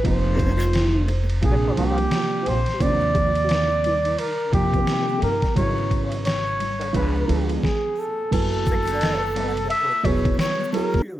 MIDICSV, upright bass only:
0, 0, Header, 1, 2, 480
1, 0, Start_track
1, 0, Tempo, 689655
1, 33, Time_signature, 4, 2, 24, 8
1, 7671, End_track
2, 0, Start_track
2, 0, Title_t, "Upright bass"
2, 0, Program_c, 0, 32
2, 34, Note_on_c, 0, 29, 84
2, 966, Note_off_c, 0, 29, 0
2, 997, Note_on_c, 0, 34, 89
2, 1186, Note_off_c, 0, 34, 0
2, 1236, Note_on_c, 0, 36, 84
2, 1425, Note_off_c, 0, 36, 0
2, 1717, Note_on_c, 0, 34, 85
2, 1830, Note_off_c, 0, 34, 0
2, 1954, Note_on_c, 0, 39, 74
2, 2886, Note_off_c, 0, 39, 0
2, 3153, Note_on_c, 0, 41, 82
2, 3344, Note_off_c, 0, 41, 0
2, 3636, Note_on_c, 0, 43, 89
2, 3749, Note_off_c, 0, 43, 0
2, 3874, Note_on_c, 0, 32, 78
2, 4806, Note_off_c, 0, 32, 0
2, 4835, Note_on_c, 0, 37, 90
2, 5025, Note_off_c, 0, 37, 0
2, 5076, Note_on_c, 0, 38, 90
2, 5266, Note_off_c, 0, 38, 0
2, 5795, Note_on_c, 0, 30, 88
2, 6726, Note_off_c, 0, 30, 0
2, 6994, Note_on_c, 0, 28, 91
2, 7184, Note_off_c, 0, 28, 0
2, 7619, Note_on_c, 0, 28, 86
2, 7671, Note_off_c, 0, 28, 0
2, 7671, End_track
0, 0, End_of_file